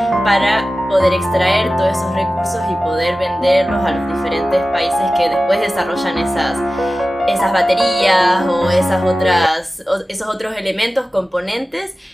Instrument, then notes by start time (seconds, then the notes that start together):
grand piano
Already playing: D2 A#3 F5 A#5
0.12 C2 C6
0.34 A#5
0.40 C4
0.56 C6
0.78 A#5
1.00 F2 C6
1.24 A5
1.32 C3
1.47 C6
1.64 C4
1.71 A5
1.94 C6
2.15 A5
2.37 F5
2.60 A5
2.81 F5
3.05 C6
3.26 A5
3.41 C4
3.47 F5
3.68 C#2
3.90 C#4
4.10 F4
4.32 G#4
4.51 C#5
4.73 F5
4.93 G#5
5.13 F5
5.34 C#5
5.54 G#4
5.76 F4
5.96 C#4
6.16 C#2
6.36 C#4
6.57 F4
6.78 B4
6.99 C#5
7.20 F5
7.39 B5
7.61 F5
7.80 C#5
8.00 B4
8.20 F4
8.39 C#4
8.61 F#2
8.81 C#4
9.02 F#4
9.22 A#4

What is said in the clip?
para poder extraer todos esos recursos y poder venderlos a los diferentes países que después desarrollan esas esas baterías o esas otras esos otros elementos componentes